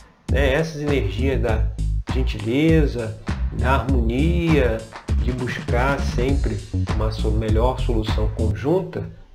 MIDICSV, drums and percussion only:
0, 0, Header, 1, 2, 480
1, 0, Start_track
1, 0, Tempo, 600000
1, 1190, Time_signature, 4, 2, 24, 8
1, 6810, End_track
2, 0, Start_track
2, 0, Title_t, "Drums"
2, 228, Note_on_c, 9, 42, 78
2, 231, Note_on_c, 9, 36, 116
2, 308, Note_off_c, 9, 42, 0
2, 311, Note_off_c, 9, 36, 0
2, 469, Note_on_c, 9, 42, 54
2, 549, Note_off_c, 9, 42, 0
2, 708, Note_on_c, 9, 36, 109
2, 709, Note_on_c, 9, 39, 105
2, 710, Note_on_c, 9, 42, 71
2, 712, Note_on_c, 9, 38, 83
2, 788, Note_off_c, 9, 36, 0
2, 789, Note_off_c, 9, 39, 0
2, 790, Note_off_c, 9, 42, 0
2, 792, Note_off_c, 9, 38, 0
2, 951, Note_on_c, 9, 42, 49
2, 1031, Note_off_c, 9, 42, 0
2, 1190, Note_on_c, 9, 36, 119
2, 1191, Note_on_c, 9, 42, 70
2, 1270, Note_off_c, 9, 36, 0
2, 1271, Note_off_c, 9, 42, 0
2, 1429, Note_on_c, 9, 46, 76
2, 1509, Note_off_c, 9, 46, 0
2, 1671, Note_on_c, 9, 39, 103
2, 1671, Note_on_c, 9, 42, 75
2, 1672, Note_on_c, 9, 36, 100
2, 1675, Note_on_c, 9, 38, 81
2, 1751, Note_off_c, 9, 39, 0
2, 1751, Note_off_c, 9, 42, 0
2, 1752, Note_off_c, 9, 36, 0
2, 1755, Note_off_c, 9, 38, 0
2, 1912, Note_on_c, 9, 46, 81
2, 1992, Note_off_c, 9, 46, 0
2, 2149, Note_on_c, 9, 42, 82
2, 2152, Note_on_c, 9, 36, 118
2, 2229, Note_off_c, 9, 42, 0
2, 2232, Note_off_c, 9, 36, 0
2, 2390, Note_on_c, 9, 46, 77
2, 2470, Note_off_c, 9, 46, 0
2, 2628, Note_on_c, 9, 36, 107
2, 2629, Note_on_c, 9, 39, 112
2, 2631, Note_on_c, 9, 42, 69
2, 2632, Note_on_c, 9, 38, 89
2, 2708, Note_off_c, 9, 36, 0
2, 2709, Note_off_c, 9, 39, 0
2, 2711, Note_off_c, 9, 42, 0
2, 2712, Note_off_c, 9, 38, 0
2, 2872, Note_on_c, 9, 46, 67
2, 2952, Note_off_c, 9, 46, 0
2, 3110, Note_on_c, 9, 36, 123
2, 3111, Note_on_c, 9, 42, 71
2, 3190, Note_off_c, 9, 36, 0
2, 3191, Note_off_c, 9, 42, 0
2, 3349, Note_on_c, 9, 46, 78
2, 3429, Note_off_c, 9, 46, 0
2, 3591, Note_on_c, 9, 39, 105
2, 3591, Note_on_c, 9, 42, 70
2, 3592, Note_on_c, 9, 36, 100
2, 3594, Note_on_c, 9, 38, 85
2, 3671, Note_off_c, 9, 39, 0
2, 3671, Note_off_c, 9, 42, 0
2, 3672, Note_off_c, 9, 36, 0
2, 3674, Note_off_c, 9, 38, 0
2, 3833, Note_on_c, 9, 46, 82
2, 3913, Note_off_c, 9, 46, 0
2, 3950, Note_on_c, 9, 39, 71
2, 4030, Note_off_c, 9, 39, 0
2, 4068, Note_on_c, 9, 42, 85
2, 4070, Note_on_c, 9, 38, 62
2, 4072, Note_on_c, 9, 36, 113
2, 4148, Note_off_c, 9, 42, 0
2, 4149, Note_off_c, 9, 38, 0
2, 4149, Note_on_c, 9, 38, 55
2, 4152, Note_off_c, 9, 36, 0
2, 4229, Note_off_c, 9, 38, 0
2, 4230, Note_on_c, 9, 38, 68
2, 4309, Note_on_c, 9, 46, 78
2, 4310, Note_off_c, 9, 38, 0
2, 4310, Note_on_c, 9, 38, 59
2, 4389, Note_off_c, 9, 38, 0
2, 4389, Note_off_c, 9, 46, 0
2, 4389, Note_on_c, 9, 38, 75
2, 4469, Note_off_c, 9, 38, 0
2, 4470, Note_on_c, 9, 38, 69
2, 4548, Note_on_c, 9, 36, 108
2, 4549, Note_on_c, 9, 42, 72
2, 4550, Note_off_c, 9, 38, 0
2, 4550, Note_on_c, 9, 38, 85
2, 4628, Note_off_c, 9, 36, 0
2, 4629, Note_off_c, 9, 42, 0
2, 4630, Note_off_c, 9, 38, 0
2, 4630, Note_on_c, 9, 38, 78
2, 4709, Note_off_c, 9, 38, 0
2, 4709, Note_on_c, 9, 38, 93
2, 4789, Note_off_c, 9, 38, 0
2, 4790, Note_on_c, 9, 38, 82
2, 4790, Note_on_c, 9, 46, 71
2, 4869, Note_off_c, 9, 38, 0
2, 4869, Note_on_c, 9, 38, 97
2, 4870, Note_off_c, 9, 46, 0
2, 4949, Note_off_c, 9, 38, 0
2, 4950, Note_on_c, 9, 38, 93
2, 5029, Note_on_c, 9, 42, 72
2, 5029, Note_on_c, 9, 49, 98
2, 5030, Note_off_c, 9, 38, 0
2, 5030, Note_on_c, 9, 36, 122
2, 5109, Note_off_c, 9, 42, 0
2, 5109, Note_off_c, 9, 49, 0
2, 5110, Note_off_c, 9, 36, 0
2, 5268, Note_on_c, 9, 46, 78
2, 5348, Note_off_c, 9, 46, 0
2, 5510, Note_on_c, 9, 39, 106
2, 5510, Note_on_c, 9, 42, 75
2, 5512, Note_on_c, 9, 36, 102
2, 5514, Note_on_c, 9, 38, 86
2, 5590, Note_off_c, 9, 39, 0
2, 5590, Note_off_c, 9, 42, 0
2, 5592, Note_off_c, 9, 36, 0
2, 5594, Note_off_c, 9, 38, 0
2, 5752, Note_on_c, 9, 46, 80
2, 5832, Note_off_c, 9, 46, 0
2, 5988, Note_on_c, 9, 42, 82
2, 5992, Note_on_c, 9, 36, 120
2, 6068, Note_off_c, 9, 42, 0
2, 6072, Note_off_c, 9, 36, 0
2, 6228, Note_on_c, 9, 46, 78
2, 6308, Note_off_c, 9, 46, 0
2, 6467, Note_on_c, 9, 39, 110
2, 6468, Note_on_c, 9, 36, 109
2, 6468, Note_on_c, 9, 42, 74
2, 6470, Note_on_c, 9, 38, 91
2, 6547, Note_off_c, 9, 39, 0
2, 6548, Note_off_c, 9, 36, 0
2, 6548, Note_off_c, 9, 42, 0
2, 6550, Note_off_c, 9, 38, 0
2, 6711, Note_on_c, 9, 46, 70
2, 6791, Note_off_c, 9, 46, 0
2, 6810, End_track
0, 0, End_of_file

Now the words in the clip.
Né? Essas energias da gentileza, da harmonia, de buscar sempre uma melhor solução conjunta,